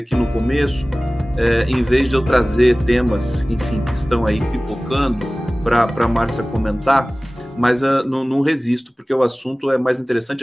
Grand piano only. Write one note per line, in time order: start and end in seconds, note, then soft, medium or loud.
0.12 0.77 C3 loud
0.12 0.77 A#3 medium
0.12 0.77 D#4 medium
0.12 0.78 F4 loud
0.12 0.78 D5 loud
0.92 1.78 C3 medium
0.92 1.79 A#3 medium
0.92 1.79 D#4 medium
0.92 1.79 F4 medium
0.92 1.00 D#5 medium
1.01 1.83 F5 medium
2.26 2.91 C3 loud
2.26 2.91 A#3 loud
2.26 2.92 D#4 medium
2.26 2.92 F4 loud
2.26 2.92 C5 loud
3.06 3.50 C3 medium
3.06 3.50 A#3 medium
3.06 3.51 D#4 medium
3.06 3.51 F4 medium
3.06 3.51 D5 medium
3.60 4.25 C3 medium
3.60 4.25 A#3 medium
3.60 4.26 D#4 medium
3.60 4.26 F4 medium
3.60 4.26 D5 medium
4.40 5.05 F3 loud
4.40 5.06 D#4 loud
4.40 5.06 G4 medium
4.40 5.06 G#4 loud
4.40 5.07 A#4 loud
5.20 6.07 F3 medium
5.20 6.07 D#4 medium
5.20 6.08 G4 medium
5.20 6.08 G#4 medium
5.20 6.08 A#4 medium
6.28 7.14 D#3 medium
6.28 7.14 C#4 medium
6.28 7.15 F4 medium
6.28 7.15 F#4 medium
6.28 7.15 G#4 loud
7.35 7.79 D#3 medium
7.35 7.79 C#4 medium
7.35 7.79 F4 medium
7.35 7.80 F#4 medium
7.35 7.80 G#4 medium
7.90 8.03 D#4 medium
7.90 8.03 C5 medium
8.04 8.16 C#4 medium
8.04 8.16 A#4 medium
8.17 8.30 F4 medium
8.17 8.30 C#5 medium
8.30 8.43 G#4 medium
8.30 8.42 F5 medium
8.44 8.57 F#4 medium
8.44 8.57 D#5 medium
8.57 8.83 A#4 medium
8.57 8.83 F#5 medium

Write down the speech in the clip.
aqui no começo, é, em vez de eu trazer temas, enfim, que estão aí pipocando para a Márcia comentar mas uh, não, não, resisto, porque o assunto é mais interessante.